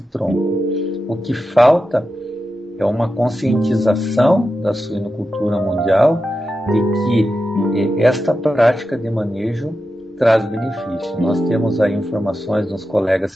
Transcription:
0.28 3.44 G3 medium
0.28 3.46 D4 medium
0.33 3.47 F4 medium
0.33 3.48 A4 medium
0.37 3.49 A#4 medium
3.46 6.63 A2 medium
3.46 6.64 A3 medium
3.51 6.65 D#4 medium
3.51 6.66 G4 medium
3.55 5.32 C5 medium
5.33 5.56 C5 medium
5.57 5.77 D#5 medium
5.78 6.20 F5 medium
6.24 6.46 G5 medium
6.48 6.68 A5 medium
6.66 7.58 G#2 medium
6.66 7.59 G#3 medium
6.66 7.60 F#4 medium
6.66 7.60 G#4 medium
6.66 6.92 A#5 medium
6.71 7.61 B4 medium
6.93 7.56 B5 medium
7.55 11.17 G3 medium
7.55 11.18 D4 medium
7.60 11.20 F4 medium
7.60 10.30 A4 medium
7.65 10.31 A#4 medium
10.32 10.56 G5 medium
10.57 10.77 F5 medium
10.77 11.01 D5 medium
11.02 11.46 A#4 medium
11.18 12.95 F3 medium
11.18 12.95 C4 medium
11.23 12.95 D#4 medium
11.23 12.95 G4 medium
11.28 12.95 A4 medium

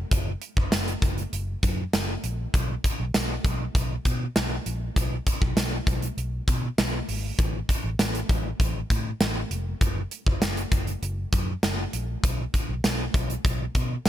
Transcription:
0.11 0.33 F#1 loud
0.11 kick loud
0.11 closed hi-hat medium
0.42 closed hi-hat medium
0.57 0.68 F#1 loud
0.57 kick loud
0.72 0.94 F#1 loud
0.72 snare loud
0.72 closed hi-hat loud
0.72 tambourine medium
0.88 closed hi-hat medium
1.02 1.24 F#1 medium
1.02 kick loud
1.02 closed hi-hat medium
1.18 closed hi-hat medium
1.33 1.54 F#1 loud
1.33 closed hi-hat medium
1.63 1.85 F#2 loud
1.63 kick medium
1.63 closed hi-hat medium
1.93 2.15 F#1 loud
1.93 snare loud
1.93 closed hi-hat medium
1.93 tambourine medium
2.24 2.46 A#1 loud
2.24 closed hi-hat medium
2.54 2.76 B1 loud
2.54 kick loud
2.54 closed hi-hat medium
2.84 kick medium
2.84 closed hi-hat medium
3.00 3.10 B1 medium
3.14 3.36 B1 loud
3.14 snare loud
3.14 closed hi-hat loud
3.14 tambourine medium
3.45 3.66 B1 loud
3.45 kick loud
3.45 closed hi-hat medium
3.75 3.97 B1 loud
3.75 kick loud
3.75 closed hi-hat medium
4.05 4.27 B2 loud
4.05 kick medium
4.05 closed hi-hat medium
4.36 4.58 B1 loud
4.36 snare loud
4.36 closed hi-hat medium
4.36 tambourine medium
4.66 4.88 A#1 medium
4.66 closed hi-hat medium
4.96 5.18 B1 loud
4.96 kick loud
4.96 closed hi-hat medium
5.27 kick medium
5.27 closed hi-hat medium
5.42 5.53 B1 loud
5.42 kick loud
5.57 5.79 B1 loud
5.57 snare loud
5.57 closed hi-hat loud
5.57 tambourine medium
5.87 6.09 B1 loud
5.87 kick loud
5.87 closed hi-hat medium
6.02 closed hi-hat medium
6.17 6.39 B1 loud
6.17 closed hi-hat medium
6.48 6.70 B2 medium
6.48 kick medium
6.48 closed hi-hat medium
6.78 7.00 B1 loud
6.78 snare loud
6.78 closed hi-hat medium
6.78 tambourine medium
7.08 7.30 G#1 loud
7.08 open hi-hat medium
7.39 7.61 A1 loud
7.39 kick loud
7.39 closed hi-hat medium
7.69 kick medium
7.69 closed hi-hat medium
7.84 7.95 A1 loud
7.99 8.21 A1 loud
7.99 snare loud
7.99 closed hi-hat loud
7.99 tambourine medium
8.15 closed hi-hat medium
8.29 8.51 A1 loud
8.29 kick loud
8.29 closed hi-hat medium
8.60 8.82 A1 loud
8.60 kick loud
8.60 closed hi-hat medium
8.90 9.12 A2 medium
8.90 kick medium
8.90 closed hi-hat medium
9.20 9.42 A1 loud
9.20 snare loud
9.20 closed hi-hat medium
9.20 tambourine medium
9.51 9.73 F1 medium
9.51 closed hi-hat medium
9.81 10.03 F#1 loud
9.81 kick loud
9.81 closed hi-hat medium
10.11 closed hi-hat medium
10.27 10.38 F#1 medium
10.27 kick loud
10.42 10.64 F#1 loud
10.42 snare loud
10.42 closed hi-hat loud
10.42 tambourine medium
10.57 closed hi-hat medium
10.72 10.94 F#1 loud
10.72 kick loud
10.72 closed hi-hat medium
10.87 closed hi-hat soft
11.02 11.24 F#1 loud
11.02 closed hi-hat medium
11.33 11.55 F#2 loud
11.33 kick medium
11.33 closed hi-hat medium
11.63 11.85 F#1 loud
11.63 snare loud
11.63 closed hi-hat medium
11.63 tambourine medium
11.93 12.15 A#1 loud
11.93 closed hi-hat medium
12.24 12.45 B1 loud
12.24 kick loud
12.24 closed hi-hat medium
12.54 kick medium
12.54 closed hi-hat medium
12.69 12.80 B1 medium
12.84 13.06 B1 loud
12.84 snare loud
12.84 closed hi-hat loud
12.84 tambourine medium
13.14 13.36 B1 loud
13.14 kick loud
13.14 closed hi-hat medium
13.30 closed hi-hat soft
13.45 13.67 B1 loud
13.45 kick loud
13.45 closed hi-hat medium
13.75 13.97 B2 loud
13.75 kick medium
13.75 closed hi-hat medium
14.05 14.09 B1 medium
14.05 snare loud
14.05 closed hi-hat medium
14.05 tambourine medium

